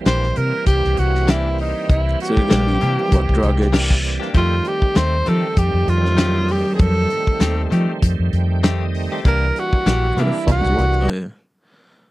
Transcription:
Already playing: E3 G3 A#3 C4
0.05 A#1 E3 A#3 D4 G4 C5, snare, closed hi-hat
0.23 snare
0.36 C3 A#4, closed hi-hat
0.66 C2 G4, kick, closed hi-hat
0.84 C2, snare
0.97 C2 F#4, closed hi-hat
1.15 snare
1.28 E3 A#3 D4 E4 G4, snare, closed hi-hat
1.58 D#4, open hi-hat
1.89 C2 E4, kick, closed hi-hat
2.20 G4, closed hi-hat
2.37 kick
2.50 A#1 E3 A#3 D4 G4, snare, closed hi-hat
2.80 C3 E3 A#3 D4 G4, closed hi-hat
3.12 C2, kick, closed hi-hat
3.29 C2, kick
3.43 C2 G5, closed hi-hat
3.61 snare
3.73 E3 A#3 D4 G4 E5, snare, closed hi-hat
3.90 kick
4.04 D5, closed hi-hat
4.20 A#3 D4 G4, snare
4.33 F2 D#3 G3 A3 C4 G4, kick, closed hi-hat
4.37 F4
4.65 G4, closed hi-hat
4.82 kick
4.95 D#2 D#3 A3 C4 G4 C5, snare, closed hi-hat
5.25 D#3 F3 A3 C4 G4 A4, closed hi-hat
5.57 F2 G4, kick, closed hi-hat
5.74 F2
5.88 F2 F4, closed hi-hat
6.05 snare
6.17 D#3 A3 C4 G4, snare, closed hi-hat
6.48 G4, open hi-hat
6.75 G#4
6.79 F2 A4, kick, closed hi-hat
7.10 closed hi-hat
7.27 kick
7.40 D#2 D#3 A3 C4 G4, snare, closed hi-hat
7.70 D#3 F3 A3 C4 G4, closed hi-hat
8.02 F2, kick, closed hi-hat
8.19 F2
8.33 F2 G5, closed hi-hat
8.62 D#3 A3 C4 G4 D#5, snare, closed hi-hat
8.94 open hi-hat
9.12 A3 C4 G4
9.23 C2 E3 G3 A#3 D4, kick, closed hi-hat
9.27 G4 A#4
9.56 F#4, closed hi-hat
9.73 kick
9.86 A#1 E3 A#3 D4 G4, snare, closed hi-hat
10.17 C3 E3 A#3 D4 E4 G4, closed hi-hat
10.47 C2 F#4, kick, closed hi-hat
10.65 C2
10.78 C2, closed hi-hat

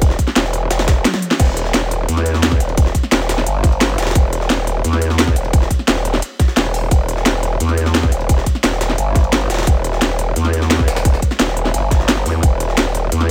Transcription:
Already playing: E1
0.02 kick, closed hi-hat, ride
0.10 snare
0.19 kick, closed hi-hat, ride
0.27 snare
0.36 E1, snare, closed hi-hat, ride
0.45 snare
0.53 closed hi-hat, ride
0.71 F1, snare, closed hi-hat, ride
0.79 snare, ride
0.88 kick, snare, closed hi-hat, ride
1.05 snare, closed hi-hat, high tom, ride
1.14 snare, high tom, ride
1.22 closed hi-hat
1.31 snare, ride
1.40 E1, kick, closed hi-hat, crash, ride
1.57 closed hi-hat, ride
1.65 snare
1.74 E1, snare, closed hi-hat, ride
1.91 closed hi-hat, ride
2.09 E2, closed hi-hat, ride
2.17 snare, ride
2.26 closed hi-hat, ride
2.34 snare
2.43 snare, closed hi-hat, ride
2.52 kick, snare
2.60 E1, closed hi-hat, ride
2.69 ride
2.77 kick, closed hi-hat, ride
2.86 snare
2.95 kick, closed hi-hat, ride
3.03 snare
3.12 E1, snare, closed hi-hat, ride
3.21 snare
3.29 snare, closed hi-hat, ride
3.38 snare
3.46 G1, closed hi-hat, ride
3.64 kick, closed hi-hat, ride
3.72 ride
3.81 snare, closed hi-hat, ride
3.90 ride
3.98 E1, snare, closed hi-hat, ride
4.02 snare, ride
4.07 snare, ride
4.11 snare, ride
4.15 kick, closed hi-hat, ride
4.33 closed hi-hat, ride
4.41 snare
4.50 E1, snare, closed hi-hat, ride
4.67 closed hi-hat, ride
4.84 E2, closed hi-hat, ride
4.93 snare, ride
5.02 closed hi-hat, ride
5.10 snare
5.19 snare, closed hi-hat, ride
5.27 kick, snare
5.36 E1, closed hi-hat, ride
5.45 ride
5.53 kick, closed hi-hat, ride
5.62 snare
5.71 kick, closed hi-hat, ride
5.79 snare
5.88 E1, snare, closed hi-hat, ride
5.96 snare
6.05 closed hi-hat, ride
6.14 snare
6.22 closed hi-hat, ride
6.40 kick, snare, closed hi-hat, ride
6.48 snare
6.57 E1, snare, closed hi-hat, ride
6.65 ride
6.74 closed hi-hat, open hi-hat
6.91 E1, kick, closed hi-hat, ride
7.09 closed hi-hat, ride
7.17 snare
7.26 E1, snare, closed hi-hat, ride
7.43 closed hi-hat, ride
7.60 E2, closed hi-hat, ride
7.69 snare, ride
7.77 closed hi-hat, ride
7.86 snare
7.95 snare, closed hi-hat, ride
8.03 kick, snare
8.12 E1, closed hi-hat, ride
8.21 ride
8.29 kick, closed hi-hat, ride
8.38 snare
8.46 kick, closed hi-hat, ride
8.55 snare
8.64 E1, snare, closed hi-hat, ride
8.72 snare
8.81 snare, closed hi-hat, ride
8.90 snare
8.98 G1, closed hi-hat, ride
9.15 kick, closed hi-hat, ride
9.24 ride
9.33 snare, closed hi-hat, ride
9.41 ride
9.50 E1, snare, closed hi-hat, ride
9.54 snare, ride
9.59 snare, ride
9.63 snare, ride
9.67 E1, kick, closed hi-hat, ride
9.84 closed hi-hat, ride
9.93 snare
10.02 E1, snare, closed hi-hat, ride
10.19 closed hi-hat, ride
10.36 E2, closed hi-hat, ride
10.45 snare, ride
10.53 closed hi-hat, ride
10.62 snare
10.71 snare, closed hi-hat, ride
10.79 kick, snare
10.88 E1, snare, closed hi-hat, ride
10.96 snare, ride
11.05 kick, closed hi-hat, ride
11.14 snare
11.22 kick, closed hi-hat, ride
11.31 snare
11.40 E1, snare, closed hi-hat, ride
11.48 snare
11.57 closed hi-hat
11.65 snare
11.74 G1, closed hi-hat, ride
11.91 kick, snare, closed hi-hat, ride
12.00 snare
12.09 snare, closed hi-hat, ride
12.17 ride
12.26 E2, closed hi-hat, open hi-hat
12.43 E1, kick, closed hi-hat, ride
12.60 closed hi-hat, ride
12.69 snare
12.77 E1, snare, closed hi-hat, ride
12.95 closed hi-hat, ride
13.12 E2, closed hi-hat, ride
13.21 snare, ride

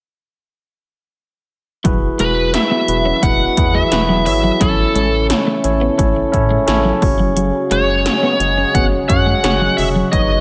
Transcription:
1.84 E1 E3 F#3 G#3 B3 E4 F#4 G#4 B4, kick, closed hi-hat
2.19 E1 G#3 E4 F#4 G#4 B4, closed hi-hat
2.37 muted clean electric guitar stroke
2.53 E4 F#4 G#4 B4 E5, snare, closed hi-hat
2.71 B3
2.88 E1 E4 F#4 G#4 B4, muted clean electric guitar stroke, closed hi-hat
3.06 C#4
3.22 E1 B3 E4 F#4 G#4 B4 F#5, kick, closed hi-hat
3.40 muted clean electric guitar stroke
3.57 E2 E4 F#4 G#4 B4, kick, closed hi-hat
3.74 G#3 E5
3.91 E1 E4 F#4 G#4 B4, snare, closed hi-hat
4.09 F#3
4.26 G#1 E4 F#4 G#4 C#5 E5, muted clean electric guitar stroke, open hi-hat
4.44 F#3
4.60 A1 C#3 F#3 A3 C#4 E4 A4 C#5, kick, closed hi-hat
4.94 A1 G#3 C#4 E4 A4 C#5, closed hi-hat
5.13 muted clean electric guitar stroke
5.29 C#4 E4 A4 C#5, snare, closed hi-hat
5.47 A3
5.63 A1 C#4 E4 A4 C#5, muted clean electric guitar stroke, closed hi-hat
5.81 B3
5.98 A1 A3 C#4 E4 A4 C#5, kick, closed hi-hat
6.16 muted clean electric guitar stroke
6.32 A2 C#4 E4 A4 C#5, kick, closed hi-hat
6.51 G#3
6.67 A1 C#4 E4 A4 C#5, snare, closed hi-hat
6.85 F#3
7.01 F#1 F#3 G#3 C#4 F#4 G#4 C#5, muted clean electric guitar stroke, kick, open hi-hat
7.19 F#3
7.37 F#3, closed hi-hat
7.71 F#1 G#3 C#4 F#4 G#4 C#5, closed hi-hat
7.88 muted clean electric guitar stroke
8.05 C#4 F#4 G#4 C#5, snare, closed hi-hat
8.23 B3
8.39 F#1 C#4 F#4 G#4 C#5, muted clean electric guitar stroke, closed hi-hat
8.58 C#4
8.74 F#1 B3 C#4 F#4 G#4 C#5 F#5, kick, closed hi-hat
8.92 muted clean electric guitar stroke
9.08 F#2 C#4 F#4 G#4 C#5 F#5, kick, closed hi-hat
9.27 G#3
9.43 F#1 C#4 F#4 G#4 C#5, snare, closed hi-hat
9.61 F#3
9.77 F1 C#4 F#4 G#4 C#5 E5, open hi-hat
9.96 F#3
10.12 F#1 F#3 B3 D#4 F#4 B4 C#5 D#5, kick, closed hi-hat

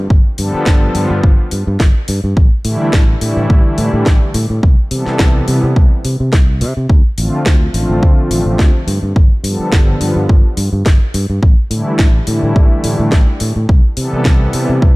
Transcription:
0.10 G1, kick
0.38 G2 D3 F3 G3 B3 A4, open hi-hat
0.54 muted fingered electric bass stroke
0.66 G1, kick, snare
0.95 G2 D3 F3 G3 B3 F4, open hi-hat
1.10 G2
1.23 G1, kick
1.51 G2, open hi-hat
1.67 G2
1.80 G1, kick, snare, open hi-hat
2.08 G2, open hi-hat
2.24 G2
2.37 A1, kick
2.65 A2 D3 E3 G3 A3 E4, open hi-hat
2.93 A1, kick, snare
3.21 A2 D3 E3 G3 A3 E4, open hi-hat
3.37 A2
3.50 A1, kick
3.65 D3 E3 G3 A3 E4
3.78 A2, open hi-hat
3.93 A2 D3 E3 G3 A3 G4
4.06 A1, kick, snare
4.34 A2, open hi-hat
4.50 A2
4.63 C2, kick
4.91 C3 E3 G3 B3 A4, open hi-hat
5.06 muted fingered electric bass stroke, snare
5.19 C2, kick, snare
5.48 C3 E3 G3 B3 E4, open hi-hat
5.64 C3
5.76 C2, kick
6.05 C3, open hi-hat
6.20 C3
6.33 C2, kick, snare, open hi-hat
6.61 C3, open hi-hat
6.77 C3
6.89 D2, kick
7.17 A1 D3 F3 A3 C4 F4, open hi-hat
7.46 D2, kick, snare
7.74 A1 D3 F3 A3 C4 F4, open hi-hat
7.89 A1
8.03 D2, kick
8.17 D3 F3 A3 C4 F4
8.30 A1, open hi-hat
8.46 A1 D3 F3 A3 C4 G4
8.59 D2, kick, snare
8.87 G2, open hi-hat
9.03 G2
9.16 G1, kick
9.44 G2 D3 F3 G3 B3 A4, open hi-hat
9.59 muted fingered electric bass stroke
9.72 G1, kick, snare
10.01 G2 D3 F3 G3 B3 F4, open hi-hat
10.16 G2
10.29 G1, kick
10.57 G2, open hi-hat
10.73 G2
10.86 G1, kick, snare, open hi-hat
11.14 G2, open hi-hat
11.30 G2
11.43 A1, kick
11.71 A2 D3 E3 G3 A3 E4, open hi-hat
11.99 A1, kick, snare
12.27 A2 D3 E3 G3 A3 E4, open hi-hat
12.43 A2
12.56 A1, kick
12.71 D3 E3 G3 A3 E4
12.84 A2, open hi-hat
12.99 A2 D3 E3 G3 A3 G4
13.12 A1, kick, snare
13.40 A2, open hi-hat
13.56 A2
13.69 C2, kick
13.97 C3 E3 G3 B3 A4, open hi-hat
14.13 muted fingered electric bass stroke
14.25 C2, kick, snare
14.53 C3 E3 G3 B3 E4, open hi-hat
14.69 C3
14.82 C2, kick

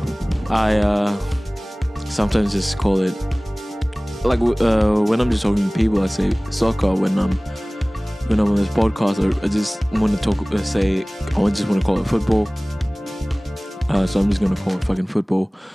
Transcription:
Already playing: D2 D4 G4 A4 A#4 F5
0.07 open hi-hat, cabasa
0.21 F1, closed hi-hat, cabasa
0.31 G1, kick, snare, closed hi-hat, cabasa
0.46 closed hi-hat, cabasa, high woodblock
0.55 D4 G4 A4 A#4 F5, open hi-hat, cabasa
0.70 closed hi-hat, cabasa
0.82 G1, kick, closed hi-hat, cabasa
0.96 closed hi-hat, cabasa
1.06 D4 G4 A4 A#4 F5, snare, open hi-hat, cabasa
1.20 G1, closed hi-hat, cabasa
1.31 kick, snare, closed hi-hat, cabasa, high woodblock
1.45 G1, closed hi-hat, cabasa
1.56 open hi-hat, cabasa
1.71 closed hi-hat, cabasa
1.82 kick, closed hi-hat, cabasa
1.96 D2, open hi-hat, cabasa, high woodblock
2.06 open hi-hat, cabasa
2.21 F1, closed hi-hat, cabasa
2.31 kick, snare, closed hi-hat, cabasa
2.46 closed hi-hat, cabasa, high woodblock
2.56 D4 G4 A4 A#4 F5, open hi-hat, cabasa
2.70 closed hi-hat, cabasa
2.82 G1, kick, closed hi-hat, cabasa
2.95 closed hi-hat, cabasa
3.06 D4 G4 A4 A#4 F5, open hi-hat, cabasa
3.20 G1, closed hi-hat, cabasa
3.31 kick, snare, closed hi-hat, cabasa, high woodblock
3.45 G1, closed hi-hat, cabasa
3.57 open hi-hat, cabasa
3.71 closed hi-hat, cabasa
3.81 muted fingered electric bass stroke, kick, closed hi-hat, cabasa
3.96 D2, open hi-hat, cabasa, high woodblock
4.07 open hi-hat, cabasa
4.20 F1, closed hi-hat, cabasa
4.31 G1, kick, snare, closed hi-hat, cabasa
4.46 closed hi-hat, cabasa, high woodblock
4.56 D4 G4 A4 A#4 F5, open hi-hat, cabasa
4.71 closed hi-hat, cabasa
4.81 G1, kick, closed hi-hat, cabasa
4.95 closed hi-hat, cabasa
5.06 D4 G4 A4 A#4 F5, snare, open hi-hat, cabasa
5.20 G1, closed hi-hat, cabasa
5.31 kick, snare, closed hi-hat, cabasa, high woodblock
5.46 G1, closed hi-hat, cabasa
5.57 open hi-hat, cabasa
5.70 closed hi-hat, cabasa
5.81 kick, closed hi-hat, cabasa
5.95 D2, open hi-hat, cabasa, high woodblock
6.07 open hi-hat, cabasa
6.20 F1, closed hi-hat, cabasa
6.31 G1, kick, snare, closed hi-hat, cabasa
6.45 closed hi-hat, cabasa, high woodblock
6.56 D4 F4 A4 C5 F5, open hi-hat, cabasa
6.71 closed hi-hat, cabasa
6.81 D2, kick, closed hi-hat, cabasa
6.95 closed hi-hat, cabasa
7.06 D4 F4 A4 C5 F5, open hi-hat, cabasa
7.20 D2, closed hi-hat, cabasa
7.31 kick, snare, closed hi-hat, cabasa, high woodblock
7.46 D2, closed hi-hat, cabasa
7.56 open hi-hat, cabasa
7.70 closed hi-hat, cabasa
7.81 muted fingered electric bass stroke, kick, closed hi-hat, cabasa
7.95 A1, open hi-hat, cabasa, high woodblock
8.07 open hi-hat, cabasa
8.20 C2, closed hi-hat, cabasa
8.31 D2, kick, snare, closed hi-hat, cabasa
8.45 closed hi-hat, cabasa, high woodblock
8.56 D4 F4 A4 C5 F5, open hi-hat, cabasa
8.71 closed hi-hat, cabasa
8.81 D2, kick, closed hi-hat, cabasa
8.96 closed hi-hat, cabasa
9.06 D4 F4 A4 C5 F5, snare, open hi-hat, cabasa
9.21 D2, closed hi-hat, cabasa
9.32 kick, snare, closed hi-hat, cabasa, high woodblock
9.46 D2, closed hi-hat, cabasa
9.57 open hi-hat, cabasa
9.71 closed hi-hat, cabasa
9.81 kick, closed hi-hat, cabasa
9.95 A1, open hi-hat, cabasa, high woodblock
10.07 open hi-hat, cabasa
10.21 C2, closed hi-hat, cabasa
10.32 D2, kick, snare, closed hi-hat, cabasa
10.46 closed hi-hat, cabasa, high woodblock
10.56 D4 F4 A4 C5 F5, open hi-hat, cabasa
10.71 closed hi-hat, cabasa
10.81 D2, kick, closed hi-hat, cabasa
10.96 closed hi-hat, cabasa
11.06 D4 F4 A4 C5 F5, open hi-hat, cabasa
11.20 D2, closed hi-hat, cabasa
11.31 kick, snare, closed hi-hat, cabasa, high woodblock
11.45 D2, closed hi-hat, cabasa
11.57 open hi-hat, cabasa
11.71 closed hi-hat, cabasa
11.81 muted fingered electric bass stroke, kick, closed hi-hat, cabasa
11.96 A1, open hi-hat, cabasa, high woodblock
12.07 open hi-hat, cabasa
12.20 C2, closed hi-hat, cabasa
12.31 D2, kick, snare, closed hi-hat, cabasa
12.46 closed hi-hat, cabasa, high woodblock
12.56 D4 F4 A4 C5 F5, open hi-hat, cabasa
12.70 closed hi-hat, cabasa
12.81 D2, kick, closed hi-hat, cabasa
12.95 closed hi-hat, cabasa
13.06 D4 F4 A4 C5 F5, snare, open hi-hat, cabasa
13.21 D2, closed hi-hat, cabasa
13.31 kick, snare, closed hi-hat, cabasa, high woodblock
13.45 D2, closed hi-hat, cabasa
13.56 open hi-hat, cabasa
13.71 closed hi-hat, cabasa
13.81 kick, closed hi-hat, cabasa
13.95 A1, open hi-hat, cabasa, high woodblock
14.07 open hi-hat, cabasa
14.21 C2, closed hi-hat, cabasa
14.31 kick, snare, closed hi-hat, cabasa
14.46 D2, closed hi-hat, cabasa, high woodblock
14.56 G2 D4 G4 A4 A#4 F5, clap, open hi-hat, cabasa
14.70 clap, closed hi-hat, cabasa
14.81 G1, kick, closed hi-hat, crash, cabasa

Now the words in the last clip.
I uh, sometimes just call it like uh, when I'm just talking to people. I say soccer. When I'm when I'm on this podcast, I, I just want to talk. Uh, say I just want to call it football. Uh, so I'm just gonna call it fucking football,